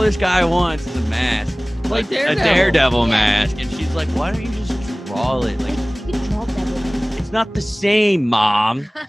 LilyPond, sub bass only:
\new Staff \with { instrumentName = "Sub bass" } { \clef bass \time 4/4 \key bes \dorian \tempo 4 = 168 des,8 r16 aes,,4. r16 ees,8. aes,,16 bes,,8 | bes,,4. r4 bes,,4.~ | bes,,8 r16 aes,,4. r16 ees,4 bes,,8 | bes,,4. r4 bes,,4.~ |
bes,,8 r16 aes,,4~ aes,,16 aes,,8 f,,4. | bes,,16 r8. bes,,8 r2 r8 | }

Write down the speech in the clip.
this guy wants is a mask, Like a, a Daredevil. daredevil Yeah. mask, and she's like, "Why don't you just draw it? Like, Like, you could draw Devil Man. it's not the same, mom."